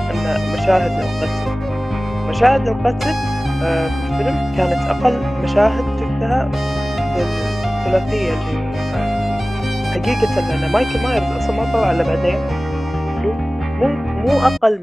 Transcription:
Already playing: clean electric guitar D#3 G3 A#3 D#4 F4, violin F5
0.12 picked electric bass G#1, clean electric guitar G#3 C4 D#4 G4, violin D#5
0.36 picked electric bass G#1, clean electric guitar D#4
0.45 clean electric guitar C4 D#4 G4
0.58 picked electric bass G#1, clean electric guitar G4, violin F5
0.68 clean electric guitar C4 D#4 G4
0.80 picked electric bass G#1, clean electric guitar C4
1.02 picked electric bass G#1, clean electric guitar D#4, violin D#5
1.24 picked electric bass G#1, clean electric guitar G#3 C4 D#4 G4
1.46 picked electric bass G#1, clean electric guitar G#3 C4 D#4 G4, violin C5
1.62 violin C#5
1.68 picked electric bass G1, clean electric guitar G#3 C4 D#4 G4, violin C5
1.90 picked electric bass G#1, clean electric guitar G#3 C4 D#4 G4
2.13 picked electric bass G#1, clean electric guitar D#4
2.22 clean electric guitar C4 D#4 G4
2.35 picked electric bass G#1, clean electric guitar G4
2.45 clean electric guitar C4 D#4 G4
2.57 picked electric bass G#1, clean electric guitar C4
2.79 picked electric bass G#1, clean electric guitar D#4
3.00 picked electric bass G#1, clean electric guitar G#3 C4 D#4 G4, violin G#5
3.23 picked electric bass G#1, clean electric guitar G#3 C4 D#4 G4
3.44 picked electric bass C#2, clean electric guitar C#3 G#3 C4 F4 G#4, violin G5
3.68 clean electric guitar C#3 G#3 C4 F4 G#4
3.89 picked electric bass C#2, clean electric guitar C4
4.00 clean electric guitar C4 F4 G#4
4.11 picked electric bass C#2, clean electric guitar G#4, violin F5
4.23 clean electric guitar C4 F4 G#4
4.33 picked electric bass C#2, clean electric guitar G#3
4.55 picked electric bass C#2, clean electric guitar C4, violin F5
4.78 picked electric bass C#2, clean electric guitar G#3 C4 F4 G#4
4.98 picked electric bass C#2, clean electric guitar G#3 C4 F4 G#4, violin C#5
5.21 picked electric bass C2, clean electric guitar G#3 C4 F4 G#4
5.42 picked electric bass C#2, clean electric guitar C#3 G#3 C4 F4 G#4, violin C5
5.65 picked electric bass C#2, clean electric guitar C4
5.75 clean electric guitar C4 F4 G#4
5.86 picked electric bass C#2, clean electric guitar G#4
5.96 clean electric guitar C4 F4 G#4
6.08 picked electric bass C#2, clean electric guitar G#3
6.30 picked electric bass C#2, clean electric guitar C4
6.51 picked electric bass C#2, clean electric guitar G#3 C4 F4 G#4, violin D#5
6.73 picked electric bass C#2, clean electric guitar G#3 C4 F4 G#4
6.96 picked electric bass G1, clean electric guitar G#3 C4 F4 G#4, violin F5
7.18 picked electric bass G#1, clean electric guitar G#3 C4 D#4 G4, violin D#5
7.41 picked electric bass G#1, clean electric guitar D#4
7.51 clean electric guitar C4 D#4 G4
7.63 picked electric bass G#1, clean electric guitar G4, violin F5
7.73 clean electric guitar C4 D#4 G4
7.85 picked electric bass G#1, clean electric guitar C4
8.07 picked electric bass G#1, clean electric guitar C#4, violin D#5
8.19 clean electric guitar D#4
8.28 picked electric bass G#1, clean electric guitar G#3 C4 D#4 F4 G4
8.41 clean electric guitar G4
8.50 picked electric bass G#1, clean electric guitar G#3 C4 D#4
8.54 clean electric guitar G4
8.74 picked electric bass G1, clean electric guitar G#3 C4 D#4 G4, violin D#5
8.95 picked electric bass G#1, clean electric guitar G#3 C4 D#4, violin F5
8.99 clean electric guitar G4
9.18 picked electric bass G#1, clean electric guitar D#4
9.28 clean electric guitar C4 D#4 G4
9.39 picked electric bass G#1, clean electric guitar G4, violin G5
9.51 clean electric guitar C4 D#4 G4
9.61 picked electric bass G#1, clean electric guitar C4, violin G5
9.84 picked electric bass G#1, clean electric guitar D#4, violin G5
10.05 picked electric bass G#1, clean electric guitar G#3 C4 D#4, violin G#5
10.09 clean electric guitar G4
10.28 picked electric bass G#1, clean electric guitar G#3 C4 D#4 G4
10.50 picked electric bass C#2, clean electric guitar C#3 F3 G#3 C4 F4, violin G5
10.71 clean electric guitar C#3 F3 G#3 C4 F4
10.95 picked electric bass C#2, clean electric guitar C4
11.04 clean electric guitar G#3 C4 F4
11.17 picked electric bass C#2, clean electric guitar G#4, violin F5
11.27 clean electric guitar G#3 C4 F4
11.39 picked electric bass C#2, clean electric guitar G#3
11.61 picked electric bass C#2, clean electric guitar C4, violin F5
11.82 picked electric bass C#2, clean electric guitar F3 G#3 C4 F4 G#4
12.04 picked electric bass C#2, clean electric guitar F3 G#3 C4 F4, violin C#5
12.27 picked electric bass C#2, clean electric guitar F3 G#3 C4 F4
12.48 picked electric bass D#2, clean electric guitar D#3 A#3 C#4 G4, violin A#4
12.72 picked electric bass D#2, clean electric guitar C#4
12.83 clean electric guitar A#3 C#4 G4
12.94 picked electric bass D#2, clean electric guitar G4
13.06 clean electric guitar A#3 C#4 G4
13.16 picked electric bass D#2, clean electric guitar A#3
13.39 picked electric bass D#2, clean electric guitar C#4
13.59 picked electric bass D#2, clean electric guitar D#3 A#3 C#4 G4
13.81 picked electric bass D#2, clean electric guitar D#3 A#3 C#4 G4
14.04 picked electric bass D#1, clean electric guitar D#3 A#3 C#4 G4
14.26 picked electric bass F#1, clean electric guitar F#2 C#3 F#3 A#3 C#4 F#4, violin D#5
14.48 clean electric guitar C#4

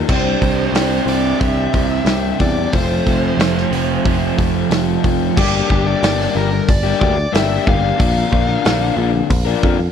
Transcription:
0.09 picked electric bass C2, overdriven electric guitar C3 G3 C4 D4 G4, lead electric guitar C5, kick, crash
0.42 picked electric bass C2, kick, open hi-hat
0.72 picked electric bass C2, overdriven electric guitar G3 C4 D4 G4, snare, open hi-hat
1.06 picked electric bass C2, lead electric guitar D5, open hi-hat
1.40 picked electric bass C2, overdriven electric guitar C3 G3 C4 D4 G4, lead electric guitar E5, kick, open hi-hat
1.74 picked electric bass C2, overdriven electric guitar C4 D4 G4, kick, open hi-hat
2.05 picked electric bass C2, overdriven electric guitar G3 C4 D4, snare, open hi-hat
2.10 overdriven electric guitar G4
2.40 picked electric bass E2, lead electric guitar D5, kick, open hi-hat
2.73 picked electric bass F1, overdriven electric guitar F2 C3 F3 A3 C4 F4, lead electric guitar C5, kick, open hi-hat
3.07 picked electric bass F1, kick, open hi-hat
3.37 picked electric bass F1, overdriven electric guitar F3 A3, snare, open hi-hat
3.42 overdriven electric guitar C4 F4
3.58 snare
3.71 picked electric bass F1, open hi-hat
4.05 picked electric bass F1, overdriven electric guitar F2 C3 F3 A3 C4, kick, open hi-hat
4.09 overdriven electric guitar F4
4.37 picked electric bass F1, overdriven electric guitar F3 A3 C4 F4, kick, open hi-hat
4.71 picked electric bass F1, overdriven electric guitar F3 A3 C4 F4, snare, open hi-hat
5.04 picked electric bass F1, kick, open hi-hat
5.36 picked electric bass G1, overdriven electric guitar G2 D3 G3 A#3 D4 G4, lead electric guitar G4, kick, crash
5.69 picked electric bass G1, overdriven electric guitar G3 A#3 D4 G4, kick
5.85 overdriven electric guitar G3 A#3 D4 G4, lead electric guitar D5
6.02 picked electric bass G1, overdriven electric guitar G2 D3 G3 A#3 D4 G4, snare, open hi-hat
6.21 snare
6.34 picked electric bass G1, overdriven electric guitar G3 A#3 D4 G4, lead electric guitar A#4
6.51 muted overdriven electric guitar stroke
6.69 picked electric bass G1, lead electric guitar D5, kick, open hi-hat
6.83 overdriven electric guitar G3 A#3 D4 G4
7.00 picked electric bass D2, lead electric guitar D5, kick
7.17 muted overdriven electric guitar stroke
7.32 picked electric bass G1, overdriven electric guitar G2 D3 G3 A#3 D4 G4, lead electric guitar E5, snare, open hi-hat
7.64 picked electric bass G1, overdriven electric guitar G3 A#3 D4 G4, kick
7.69 lead electric guitar F5
7.81 overdriven electric guitar G3 A#3 D4 G4
7.97 picked electric bass A#1, overdriven electric guitar A#2 D3 F3 A#3 D4 A#4, lead electric guitar F5, kick, open hi-hat
8.31 picked electric bass A#1, overdriven electric guitar F3 A#3 D4 A#4, kick
8.47 overdriven electric guitar F3 A#3 D4 A#4
8.63 picked electric bass A#1, overdriven electric guitar A#2 D3 F3 A#3 D4 A#4, snare, open hi-hat
8.95 picked electric bass A#1, overdriven electric guitar F3 A#3 D4 A#4
9.13 muted overdriven electric guitar stroke
9.30 picked electric bass A#1, kick, open hi-hat
9.45 overdriven electric guitar F3 A#3 D4 A#4
9.63 picked electric bass F2, kick
9.78 muted overdriven electric guitar stroke

